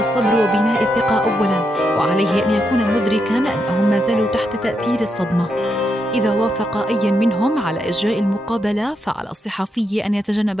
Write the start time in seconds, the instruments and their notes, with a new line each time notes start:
Already playing: harpsichord C3 D#4, bassoon C3, oboe A#4, violin F5
0.21 bassoon D3, harpsichord D3 B3 F4, oboe B4, violin G5
0.36 violin G#5
0.48 violin G5
0.74 bassoon C3, harpsichord C3, violin F5
0.99 violin G5
1.26 bassoon D3, harpsichord D3, violin F4, oboe G4
1.40 violin G4
1.51 violin B4
1.75 harpsichord D#3 C4 G4, bassoon D#3, violin D#5
2.03 violin C5
2.18 violin D5
2.27 harpsichord G#3 C4 F4, violin D#5
2.31 bassoon F2, harpsichord F2, oboe G#4
2.58 violin F5
2.74 violin D#5
2.85 bassoon G2, harpsichord G2 D4 F4, violin D5
2.89 oboe F4
3.02 violin C5
3.16 violin B4
3.44 harpsichord C3 C4 D#4, bassoon C3, violin C5
3.48 oboe D#4
4.11 bassoon G#2, harpsichord G#2, oboe G4
4.45 oboe D#4
4.62 oboe F4
4.78 bassoon A#2, harpsichord A#2, oboe G4
5.13 oboe G#4
5.32 oboe G4
5.48 bassoon C3, harpsichord C3, oboe D#4, violin C5
5.57 harpsichord G3
5.64 harpsichord C4
5.71 harpsichord D#4
5.78 harpsichord C5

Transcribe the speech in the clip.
الصبر وبناء الثقة أولا وعليه أن يكون مدركا أنهم ما زالوا تحت تأثير الصدمة إذا وافق أي منهم على إجراء المقابلة فعلى الصحفي أن يتجنب